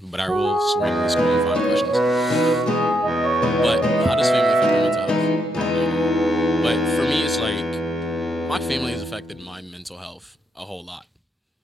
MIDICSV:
0, 0, Header, 1, 4, 480
1, 0, Start_track
1, 0, Key_signature, 4, "major"
1, 0, Tempo, 373599
1, 1038, Time_signature, 3, 2, 24, 8
1, 4403, Tempo, 401338
1, 5843, Tempo, 468019
1, 6803, Tempo, 498753
1, 11677, End_track
2, 0, Start_track
2, 0, Title_t, "Accordion"
2, 0, Program_c, 0, 21
2, 358, Note_on_c, 0, 66, 62
2, 570, Note_on_c, 0, 68, 68
2, 576, Note_off_c, 0, 66, 0
2, 1010, Note_off_c, 0, 68, 0
2, 1040, Note_on_c, 0, 75, 69
2, 1494, Note_on_c, 0, 71, 62
2, 1536, Note_off_c, 0, 75, 0
2, 1917, Note_off_c, 0, 71, 0
2, 1931, Note_on_c, 0, 75, 49
2, 1986, Note_on_c, 0, 73, 74
2, 2010, Note_off_c, 0, 75, 0
2, 2363, Note_off_c, 0, 73, 0
2, 2405, Note_on_c, 0, 73, 56
2, 2482, Note_on_c, 0, 71, 63
2, 2487, Note_off_c, 0, 73, 0
2, 3224, Note_on_c, 0, 66, 58
2, 3241, Note_off_c, 0, 71, 0
2, 3430, Note_off_c, 0, 66, 0
2, 3438, Note_on_c, 0, 68, 76
2, 3898, Note_on_c, 0, 75, 76
2, 3934, Note_off_c, 0, 68, 0
2, 4168, Note_on_c, 0, 73, 93
2, 4174, Note_off_c, 0, 75, 0
2, 4398, Note_on_c, 0, 71, 69
2, 4405, Note_off_c, 0, 73, 0
2, 4588, Note_off_c, 0, 71, 0
2, 4590, Note_on_c, 0, 75, 64
2, 4649, Note_off_c, 0, 75, 0
2, 4656, Note_on_c, 0, 73, 80
2, 4853, Note_off_c, 0, 73, 0
2, 4857, Note_on_c, 0, 75, 80
2, 5095, Note_off_c, 0, 75, 0
2, 5117, Note_on_c, 0, 76, 90
2, 6263, Note_off_c, 0, 76, 0
2, 11677, End_track
3, 0, Start_track
3, 0, Title_t, "Steel-string acoustic guitar"
3, 0, Program_c, 1, 25
3, 1497, Note_on_c, 1, 52, 57
3, 1503, Note_on_c, 1, 56, 46
3, 1513, Note_on_c, 1, 59, 41
3, 1526, Note_on_c, 1, 63, 47
3, 1768, Note_off_c, 1, 52, 0
3, 1768, Note_off_c, 1, 56, 0
3, 1770, Note_off_c, 1, 59, 0
3, 1781, Note_off_c, 1, 63, 0
3, 1986, Note_on_c, 1, 52, 50
3, 1994, Note_on_c, 1, 56, 46
3, 1999, Note_on_c, 1, 63, 56
3, 2001, Note_on_c, 1, 59, 50
3, 2252, Note_off_c, 1, 52, 0
3, 2256, Note_off_c, 1, 63, 0
3, 2257, Note_off_c, 1, 56, 0
3, 2259, Note_off_c, 1, 59, 0
3, 2956, Note_on_c, 1, 52, 53
3, 2958, Note_on_c, 1, 56, 36
3, 2964, Note_on_c, 1, 59, 52
3, 2977, Note_on_c, 1, 63, 56
3, 3215, Note_off_c, 1, 56, 0
3, 3217, Note_off_c, 1, 52, 0
3, 3220, Note_off_c, 1, 59, 0
3, 3226, Note_off_c, 1, 63, 0
3, 3419, Note_on_c, 1, 52, 55
3, 3433, Note_on_c, 1, 56, 54
3, 3441, Note_on_c, 1, 59, 51
3, 3443, Note_on_c, 1, 63, 55
3, 3686, Note_off_c, 1, 52, 0
3, 3694, Note_off_c, 1, 56, 0
3, 3697, Note_off_c, 1, 63, 0
3, 3698, Note_off_c, 1, 59, 0
3, 4394, Note_on_c, 1, 52, 53
3, 4404, Note_on_c, 1, 56, 58
3, 4412, Note_on_c, 1, 63, 43
3, 4414, Note_on_c, 1, 59, 47
3, 4642, Note_off_c, 1, 52, 0
3, 4648, Note_off_c, 1, 56, 0
3, 4649, Note_off_c, 1, 63, 0
3, 4652, Note_off_c, 1, 59, 0
3, 4877, Note_on_c, 1, 52, 54
3, 4889, Note_on_c, 1, 56, 60
3, 4892, Note_on_c, 1, 59, 41
3, 4899, Note_on_c, 1, 63, 55
3, 5123, Note_off_c, 1, 52, 0
3, 5128, Note_off_c, 1, 59, 0
3, 5129, Note_off_c, 1, 56, 0
3, 5134, Note_off_c, 1, 63, 0
3, 5827, Note_on_c, 1, 56, 60
3, 5833, Note_on_c, 1, 52, 53
3, 5843, Note_on_c, 1, 63, 61
3, 5851, Note_on_c, 1, 59, 54
3, 6077, Note_off_c, 1, 56, 0
3, 6080, Note_off_c, 1, 52, 0
3, 6085, Note_off_c, 1, 63, 0
3, 6086, Note_off_c, 1, 59, 0
3, 6301, Note_on_c, 1, 52, 66
3, 6310, Note_on_c, 1, 56, 58
3, 6312, Note_on_c, 1, 59, 44
3, 6314, Note_on_c, 1, 63, 71
3, 6566, Note_off_c, 1, 52, 0
3, 6566, Note_off_c, 1, 59, 0
3, 6567, Note_off_c, 1, 56, 0
3, 6571, Note_off_c, 1, 63, 0
3, 6780, Note_on_c, 1, 52, 61
3, 6800, Note_on_c, 1, 56, 52
3, 6829, Note_on_c, 1, 59, 44
3, 6842, Note_on_c, 1, 63, 74
3, 10097, Note_off_c, 1, 52, 0
3, 10115, Note_off_c, 1, 56, 0
3, 10143, Note_off_c, 1, 59, 0
3, 10157, Note_off_c, 1, 63, 0
3, 11677, End_track
4, 0, Start_track
4, 0, Title_t, "Baritone saxophone"
4, 0, Program_c, 2, 67
4, 1050, Note_on_c, 2, 40, 69
4, 1986, Note_off_c, 2, 40, 0
4, 2473, Note_on_c, 2, 47, 70
4, 3411, Note_off_c, 2, 47, 0
4, 3919, Note_on_c, 2, 40, 69
4, 4854, Note_off_c, 2, 40, 0
4, 5331, Note_on_c, 2, 47, 80
4, 6078, Note_off_c, 2, 47, 0
4, 6805, Note_on_c, 2, 40, 76
4, 10120, Note_off_c, 2, 40, 0
4, 11677, End_track
0, 0, End_of_file